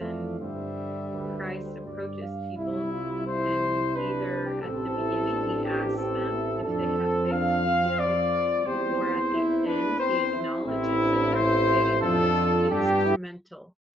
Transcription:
Already playing: F2 A3 F5
0.04 E3 D5
0.39 G2 D3 G3 C5 E5
1.13 D2 B4
1.50 C5
1.86 G2 D5
2.22 F5
2.56 C2 G3 E4
2.93 F4
3.27 G3 E4 C5
3.95 D4 B4
4.46 G4
4.62 A1 C4 A4
4.98 E4
5.32 D4
5.63 G4
5.97 C4 A4
6.31 E4
6.63 F2 C4 D4 A4
6.99 C4
7.32 C4 D4 F5
7.67 C4
7.98 F4 D5
8.66 E2 C4 G4 C5
9.34 E4
9.66 D4 B4
9.99 C4 C5
10.33 E4
10.64 A1 C4 E4
11.00 D4
11.34 C4 E4 C5
12.01 F2 D4 F4 A4
12.70 G2 B3 D4 G4
13.06 E4

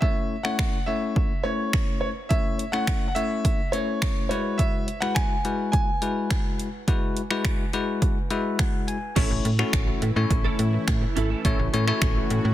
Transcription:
0.01 A3 C#4 E4 C#5 E5, kick
0.43 A3 C#4 E4 C#5 F#5, finger snap
0.59 finger snap, kick
0.86 A3 C#4 E4 C#5 E5
1.16 kick
1.43 A3 C#4 E4 C#5
1.73 finger snap, kick
2.01 C#5
2.29 A3 C#4 E4 C#5 E5, kick, closed hi-hat
2.59 closed hi-hat
2.72 A3 C#4 E4 C#5 F#5, finger snap
2.87 finger snap, kick, closed hi-hat
3.08 F#5
3.15 A3 C#4 E4 C#5 E5, closed hi-hat
3.45 kick, closed hi-hat
3.72 A3 C#4 E4 C#5, closed hi-hat
4.02 finger snap, kick, closed hi-hat
4.29 G#3 E4 F#4 B4 C#5, closed hi-hat
4.58 E5, kick, closed hi-hat
4.88 closed hi-hat
5.00 G#3 E4 F#4 B4 F#5, finger snap
5.15 G#5, finger snap, kick, closed hi-hat
5.45 G#3 E4 F#4 B4, closed hi-hat
5.72 G#5, kick, closed hi-hat
6.02 G#3 E4 F#4 B4, closed hi-hat
6.30 finger snap, kick, closed hi-hat
6.60 closed hi-hat
6.88 G#3 E4 F#4 B4, kick, closed hi-hat
7.17 closed hi-hat
7.30 G#3 E4 F#4 B4, finger snap
7.45 finger snap, kick, closed hi-hat
7.73 G#3 E4 F#4 B4, closed hi-hat
8.02 kick, closed hi-hat
8.30 G#3 E4 F#4 B4 E5, closed hi-hat
8.59 F#5, finger snap, kick, closed hi-hat
8.88 G#5, closed hi-hat
9.16 A1 E3 A3 C#4 E4 A4 C#5, kick, closed hi-hat, crash
9.30 A1, muted clean electric guitar stroke
9.45 A2, muted clean electric guitar stroke, closed hi-hat
9.59 A3 C#4 E4 F#4 A4, finger snap
9.73 A1, finger snap, kick, closed hi-hat
9.87 muted clean electric guitar stroke
10.02 A2, closed hi-hat
10.16 A2 A3 C#4 E4 C#5, muted clean electric guitar stroke
10.30 A1, muted clean electric guitar stroke, kick, closed hi-hat
10.44 C#4 E4 A4
10.59 A2, muted clean electric guitar stroke, closed hi-hat
10.73 muted clean electric guitar stroke
10.87 A2, finger snap, muted clean electric guitar stroke, kick, closed hi-hat
11.02 muted clean electric guitar stroke
11.16 G#1 C#4 E4 A4, closed hi-hat
11.30 C#4 E4 A4
11.44 A1 A3 C#4 E4 F#4 A4 C#5, kick, closed hi-hat
11.59 A1, muted clean electric guitar stroke
11.73 A2 A3 C#4 E4 C#5, muted clean electric guitar stroke, closed hi-hat
11.87 A3 C#4 E4 A4 C#5, finger snap
12.02 A1, finger snap, muted clean electric guitar stroke, kick, closed hi-hat
12.16 muted clean electric guitar stroke
12.30 A2, closed hi-hat
12.45 A2, muted clean electric guitar stroke

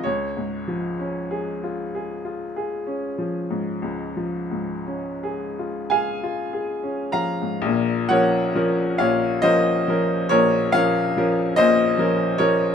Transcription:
0.04 C#2 C#5
0.37 G#2
0.68 F3
0.99 C#4
1.31 G#4
1.64 F4
1.95 G#4
2.25 F4
2.56 G#4
2.87 C#4
3.18 F3
3.50 G#2
3.82 C#2
4.17 F3
4.51 G#2
4.87 C#4
5.23 G#4
5.59 F4
5.90 G#4 F5 G#5
6.23 F4
6.53 G#4
6.83 C#4
7.12 F3 F5 A#5
7.42 G#2
7.62 A#1 A#2
8.09 F3 C#4 A#4 C#5 F#5
8.55 F3 C#4 A#4
8.98 A#1 A#2 C#5 F5
9.42 F3 C#4 A#4 C5 D#5
9.88 F3 C#4 A#4
10.29 A#1 A#2 A#4 C#5
10.72 F3 C#4 A#4 C#5 F5
11.17 F3 C#4 A#4
11.56 A#1 A#2 C5 D#5
11.98 F3 C#4 A#4
12.38 F3 C#4 A#4 C#5

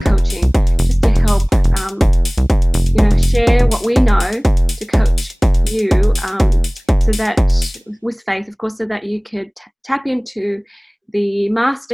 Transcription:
0.06 F1, kick, closed hi-hat
0.18 closed hi-hat
0.30 open hi-hat
0.42 C2, closed hi-hat
0.55 kick, closed hi-hat
0.67 closed hi-hat
0.79 F1, open hi-hat
0.91 closed hi-hat
1.03 kick, closed hi-hat
1.15 F1, closed hi-hat
1.28 open hi-hat
1.40 closed hi-hat
1.52 kick, closed hi-hat
1.64 F1, closed hi-hat
1.77 open hi-hat
1.89 closed hi-hat
2.01 F1, kick, closed hi-hat
2.13 closed hi-hat
2.25 open hi-hat
2.38 C2, closed hi-hat
2.50 kick, closed hi-hat
2.62 closed hi-hat
2.74 F1, open hi-hat
2.86 closed hi-hat
2.98 kick, closed hi-hat
3.11 F1, closed hi-hat
3.23 open hi-hat
3.35 closed hi-hat
3.47 kick, closed hi-hat
3.59 F1, closed hi-hat
3.71 open hi-hat
3.84 closed hi-hat
3.96 kick, closed hi-hat
4.08 closed hi-hat
4.20 open hi-hat
4.33 closed hi-hat
4.45 kick, closed hi-hat
4.57 closed hi-hat
4.69 open hi-hat
4.81 closed hi-hat
4.93 kick, closed hi-hat
5.06 closed hi-hat
5.18 open hi-hat
5.30 closed hi-hat
5.42 kick, closed hi-hat
5.54 closed hi-hat
5.67 open hi-hat
5.79 closed hi-hat
5.91 kick, closed hi-hat
6.03 closed hi-hat
6.15 open hi-hat
6.28 closed hi-hat
6.40 kick, closed hi-hat
6.52 closed hi-hat
6.64 open hi-hat
6.76 closed hi-hat
6.89 kick, closed hi-hat
7.01 closed hi-hat
7.13 open hi-hat
7.25 closed hi-hat
7.37 kick, closed hi-hat
7.50 closed hi-hat
7.62 open hi-hat
7.74 closed hi-hat

